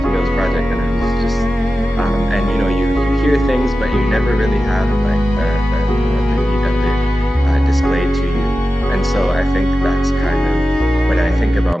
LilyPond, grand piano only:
<<
  \new Staff \with { instrumentName = "Grand piano" } { \time 4/4 \key aes \dorian \tempo 4 = 61 <des' f' aes'>4 <des' f' aes'>4 <des' f' bes'>8 <des' f' bes'>8 <des' f' aes'>4 | <ces ges' aes'>4 <ces' ges' aes'>4 <ces ges' aes'>8 <ces' ges' aes'>8 <ces' ges' aes'>4 | <des' ges' aes'>4 <des' ges' aes'>4 <des' ges' aes'>8 <des' ges' aes'>8 <des' ges' bes'>4 | }
  \new Staff \with { instrumentName = "Grand piano" } { \clef bass \time 4/4 \key aes \dorian r1 | aes,4. r2 r8 | r1 | }
>>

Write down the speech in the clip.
Camille's project, and I was just um, and you know you you hear things, but you never really have like the the the, the meat of it uh, displayed to you. And so I think that's kind of when I think about